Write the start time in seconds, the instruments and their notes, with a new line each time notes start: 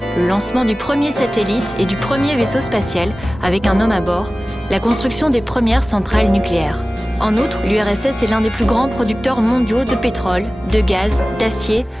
Already playing: upright piano B2 B3 F4 G4 D5, tonewheel organ A3 B3 D4 F4 B4
0.74 tonewheel organ A4
1.14 upright piano C3 A#3 F4 G4 C5, tonewheel organ F3 G3 A#3 F4 G4 A#4, snare
1.39 snare
1.59 snare
1.78 high tom
1.99 high tom
2.20 mid tom
2.38 upright piano C3 A#3 D#4 G4 C5, tonewheel organ G3 A#3 E4, mid tom
2.45 upright piano E4
2.61 mid tom
2.82 mid tom
3.02 floor tom
3.23 floor tom
3.44 floor tom
3.63 fingered electric bass F1, upright piano G3 D#4 F4 C5, tonewheel organ G#3 D#4 G4, kick, closed hi-hat
3.69 upright piano G#3
4.06 closed hi-hat
4.47 fingered electric bass G#1, cross-stick, closed hi-hat
4.87 fingered electric bass G#1, upright piano G#3 D#4 F4 A#4, closed hi-hat
4.91 cross-stick
5.31 closed hi-hat
5.71 fingered electric bass F1, kick, closed hi-hat
6.11 fingered electric bass F#1, tonewheel organ G#3 A#3 F5, upright piano A3 F4 F#4 C#5, kick, closed hi-hat
6.18 upright piano A#3
6.55 closed hi-hat
6.96 fingered electric bass A#1, cross-stick, closed hi-hat
7.35 fingered electric bass A#1, upright piano A#3 F4 F#4 C#5, tonewheel organ F#4, cross-stick, closed hi-hat
7.78 tonewheel organ A#3 C#4 F#4, closed hi-hat
8.20 fingered electric bass F#1, closed hi-hat
8.59 fingered electric bass G1, upright piano G2 G#3 F4 G4, tonewheel organ A#3 C#4 F4, kick, closed hi-hat
8.63 upright piano C#5
8.67 upright piano A#3
9.05 closed hi-hat
9.45 fingered electric bass A#1, cross-stick, closed hi-hat
9.86 fingered electric bass A#1, upright piano A3 F4 G4 D#5, cross-stick, closed hi-hat
9.93 upright piano A#3
10.30 closed hi-hat
10.68 fingered electric bass B1, tonewheel organ A#3 C#4 F4, kick, closed hi-hat
11.09 fingered electric bass C2, upright piano C3 G#3 C4 F4 B4, tonewheel organ G#3 C4 F4, kick, closed hi-hat
11.19 upright piano C5
11.53 closed hi-hat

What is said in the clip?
le lancement du premier satellite et du premier vaisseau spatial avec un homme à bord, la construction des premières centrales nucléaires. En outre, l'URSS est l'un des plus grands producteurs mondiaux de pétrole, de gaz, d'acier,